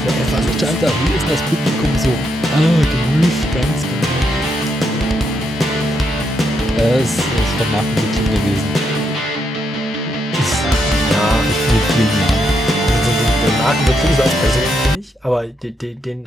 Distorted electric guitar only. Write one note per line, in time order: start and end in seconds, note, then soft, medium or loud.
0.09 0.26 D3 medium
0.09 0.26 A3 medium
0.28 0.46 D3 medium
0.28 0.46 A3 medium
0.48 0.66 D3 medium
0.48 0.66 A3 medium
0.67 0.85 D3 medium
0.67 0.85 A3 medium
0.86 1.05 F2 medium
0.86 1.06 C3 medium
0.86 1.06 F3 loud
1.06 1.25 G2 medium
1.06 1.25 D3 medium
1.06 1.26 G3 medium
1.26 1.45 D3 medium
1.26 1.45 A3 medium
1.26 1.46 D4 medium
1.47 1.65 D3 medium
1.47 1.65 A3 medium
1.66 1.84 D3 medium
1.66 1.84 A3 medium
1.86 2.04 D3 medium
1.86 2.04 A3 medium
2.05 2.23 D3 medium
2.05 2.24 A3 medium
2.25 2.43 D3 medium
2.25 2.43 A3 medium
2.45 2.63 D3 medium
2.45 2.64 A3 medium
2.45 2.64 D4 loud
2.64 2.82 D3 medium
2.64 2.83 A3 medium
2.84 3.02 D3 medium
2.84 3.02 A3 medium
2.84 3.03 D4 medium
3.03 3.21 D3 medium
3.03 3.22 A3 medium
3.22 3.41 D3 medium
3.22 3.41 A3 medium
3.43 3.61 D3 medium
3.43 3.61 A3 medium
3.62 3.81 D3 medium
3.62 3.81 A3 medium
3.83 4.01 D3 medium
3.83 4.01 A3 medium
4.03 4.22 F2 medium
4.03 4.22 C3 medium
4.03 4.22 F3 medium
4.23 4.42 C3 medium
4.23 4.42 G3 medium
4.23 4.42 C4 medium
4.42 4.61 D3 medium
4.42 4.62 A3 medium
4.42 4.62 D4 medium
4.63 4.80 D3 medium
4.63 4.80 A3 medium
4.83 5.00 D3 medium
4.83 5.00 A3 medium
5.03 5.20 D3 medium
5.03 5.20 A3 medium
5.22 5.40 D3 medium
5.22 5.40 A3 medium
5.42 5.59 D3 medium
5.42 5.60 A3 medium
5.61 5.79 D3 medium
5.61 5.80 A3 loud
5.61 5.80 D4 loud
5.80 5.98 D3 medium
5.80 5.99 A3 medium
6.00 6.18 D3 medium
6.00 6.19 A3 medium
6.00 6.19 D4 medium
6.20 6.38 D3 medium
6.20 6.38 A3 medium
6.40 6.58 D3 medium
6.40 6.58 A3 medium
6.59 6.77 D3 medium
6.59 6.77 A3 medium
6.79 6.97 D3 medium
6.79 6.97 A3 medium
6.98 7.16 D3 medium
6.98 7.17 A3 medium
7.17 7.36 F2 medium
7.17 7.37 C3 medium
7.17 7.38 F3 medium
7.37 7.56 G2 medium
7.37 7.56 D3 medium
7.37 7.57 G3 medium
7.57 7.76 D3 medium
7.57 7.77 A3 medium
7.57 7.77 D4 loud
7.78 7.96 D3 medium
7.78 7.96 A3 medium
7.97 8.15 D3 medium
7.97 8.15 A3 medium
8.16 8.35 D3 medium
8.16 8.35 A3 medium
8.36 8.54 D3 medium
8.36 8.55 A3 medium
8.56 8.74 D3 medium
8.56 8.75 A3 medium
8.75 8.94 D3 medium
8.75 8.95 A3 medium
8.75 8.95 D4 loud
8.95 9.13 D3 medium
8.95 9.14 A3 medium
9.14 9.33 D3 loud
9.14 9.34 A3 medium
9.14 9.34 D4 medium
9.35 9.53 D3 medium
9.35 9.53 A3 medium
9.55 9.73 D3 medium
9.55 9.73 A3 medium
9.74 9.92 D3 medium
9.74 9.92 A3 medium
9.94 10.12 D3 medium
9.94 10.12 A3 medium
10.13 10.31 D3 medium
10.13 10.31 A3 medium
10.33 10.52 F2 medium
10.33 10.50 C3 loud
10.33 10.52 F3 loud
10.51 10.71 C3 medium
10.51 10.71 G3 medium
10.51 10.72 C4 medium
10.72 10.90 D3 loud
10.72 10.91 A3 loud
10.72 10.92 D4 loud
10.91 11.12 D3 medium
10.91 11.12 A3 medium
10.91 11.13 D4 medium
11.12 11.32 D3 loud
11.12 11.32 A3 medium
11.12 11.33 D4 loud
11.32 11.50 D3 medium
11.32 11.50 A3 medium
11.32 11.51 D4 loud
11.51 11.69 D3 loud
11.51 11.70 A3 loud
11.51 11.71 D4 loud
11.70 11.89 D3 loud
11.70 11.90 A3 loud
11.70 11.90 D4 loud
11.90 12.08 D3 loud
11.90 12.09 A3 medium
11.90 12.10 D4 loud
12.10 12.28 D3 medium
12.10 12.29 A3 medium
12.10 12.29 D4 medium
12.29 12.48 D3 loud
12.29 12.49 A3 loud
12.29 12.50 D4 loud
12.50 12.68 D3 medium
12.50 12.69 A3 medium
12.50 12.70 D4 medium
12.69 12.87 D3 loud
12.69 12.88 A3 loud
12.69 12.89 D4 loud
12.89 13.07 D3 medium
12.89 13.08 A3 medium
12.89 13.09 D4 loud
13.08 13.28 D3 loud
13.08 13.28 A3 loud
13.08 13.29 D4 loud
13.29 13.47 D3 loud
13.29 13.48 A3 loud
13.29 13.49 D4 loud
13.48 13.66 D3 medium
13.48 13.67 A3 loud
13.48 13.67 D4 loud
13.67 13.86 D3 medium
13.67 13.86 A3 medium
13.67 13.86 D4 medium
13.87 14.06 C3 loud
13.87 14.07 G3 loud
13.87 14.08 C4 loud
14.07 14.26 C3 medium
14.07 14.27 G3 medium
14.07 14.28 C4 medium
14.26 14.46 C3 loud
14.26 14.47 G3 loud
14.26 14.47 C4 loud
14.46 14.64 C3 medium
14.46 14.66 G3 medium
14.46 14.66 C4 medium
14.66 14.84 C3 medium
14.66 14.84 G3 medium
14.66 14.85 C4 loud
14.85 14.95 C3 loud
14.85 14.95 G3 loud
14.85 14.95 C4 loud